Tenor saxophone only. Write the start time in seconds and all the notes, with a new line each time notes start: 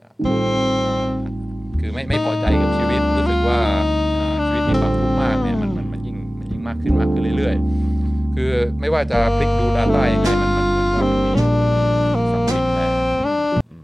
0.25 C4
2.13 D#4
2.53 D4
3.26 F4
3.65 D#4
4.39 D4
4.74 C4
9.13 A#3
9.90 A3
10.26 F4
11.02 C4
11.34 C#4
11.40 D4
12.15 A#3
12.51 C4
13.24 D4